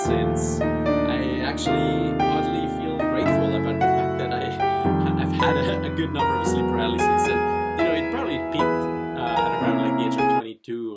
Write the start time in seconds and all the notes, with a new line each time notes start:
Already playing: G5
0.05 D#2 A#2 F3 A3
0.09 F4 G4
0.61 D#4 D#5
0.86 D4 D5
1.65 C3 D#3 A#3 F4 G4 A4 F5
2.20 G4 G5
2.99 D#4 D#5
3.21 F#2 C#3
3.26 A3 E4 E5
3.32 E4
3.81 F#4 F#5
4.60 G4 G5
4.84 F2 D#3 G3 G4
5.40 B4 B5
6.19 A#4 A#5
6.44 E2 F#3 G#3 F#4
6.99 G#4 G#5
7.24 G#4 G#5
7.79 E4 E5
8.57 E3 B3 G#4 B4 B5
9.27 G#5
9.37 A#4 A#5
9.61 C3 A#3 C#4
9.66 E4
10.18 G#4 G#5